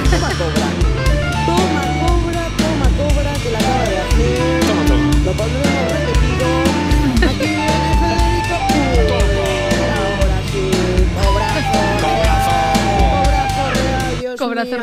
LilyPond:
<<
  \new Staff \with { instrumentName = "Lead electric guitar" } { \time 4/4 \key g \major \tempo 4 = 118 r4. a'16 c''16 d''16 f''16 a''8 fis''4 | r2. g''16 e''16 d''16 b'16 | a'16 fis'16 e'8 d'4 r4 f''16 e''16 d''16 b'16 | a'16 fis'16 e'8 d'4 r8 f''16 a''4~ a''16~ |
a''8. g''16 f''8 d''8 d''2 | r2 b''16 a''16 gis''16 g''16 a''16 gis''16 g''16 e''16 | g''2. r4 | }
  \new Staff \with { instrumentName = "Fingered electric bass" } { \clef bass \time 4/4 \key g \major d,8 d,8 f,8 c8 d,8 d,8 f,8 d,8 | g,,8 g,,8 ais,,8 f,8 g,,8 g,,8 ais,,8 g,,8 | d,8 d,8 f,8 c8 d,8 d,8 f,8 d,8 | d,8 d,8 f,8 c8 g,4 d,8 g,8 |
g,,8 g,,8 bes,,8 f,8 g,,8 g,,8 bes,,8 g,,8 | g,,8 g,,8 bes,,8 f,8 g,,8 g,,8 bes,,8 g,,8 | g,,8 g,,8 bes,,8 f,8 g,,8 g,,8 bes,,8 g,,8 | }
  \new DrumStaff \with { instrumentName = "Drums" } \drummode { \time 4/4 <cymc bd>8 cymr8 <cymr sn>8 <bd cymr>8 <bd cymr>8 cymr8 <cymr sn>8 cymr8 | <bd cymr>8 cymr8 <cymr sn>8 <bd cymr>8 <bd cymr>8 cymr8 <cymr sn>8 cymr8 | <bd cymr>8 cymr8 <cymr sn>8 <bd cymr>8 <bd cymr>8 cymr8 <cymr sn>8 cymr8 | <bd cymr>8 cymr8 <cymr sn>8 <bd cymr>8 <bd cymr>8 cymr8 <cymr sn>8 <bd cymr>8 |
<bd cymr>8 cymr8 <cymr sn>8 <bd cymr>8 <bd cymr>8 cymr8 <cymr sn>8 cymr8 | <bd cymr>8 cymr8 <cymr sn>8 <bd cymr>8 <bd cymr>8 cymr8 <cymr sn>8 cymr8 | <bd cymr>8 cymr8 <cymr sn>8 <bd cymr>8 <bd cymr>8 cymr8 <cymr sn>8 cymr8 | }
>>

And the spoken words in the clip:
Toma cobra. Toma cobra, toma cobra, que la acaba de hacer. Toma, toma. Lo pondremos repetido. Aquí viene Federico. ¡Uy! Toma. Y ahora sí, cobrazo, Cobrazo. real. Cobrazo real, Dios Cobrazo mío.